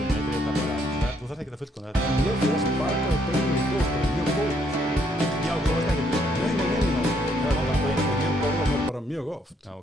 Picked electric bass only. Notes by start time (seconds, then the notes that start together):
0.10 D2
1.95 C2
2.41 G2
2.65 C2
2.88 C2
3.80 D2
4.28 D2
4.74 D2
4.97 A1
5.66 A1
6.13 E2
6.36 A1
6.59 A1
7.50 G1
7.96 G1
8.42 G1
8.66 D2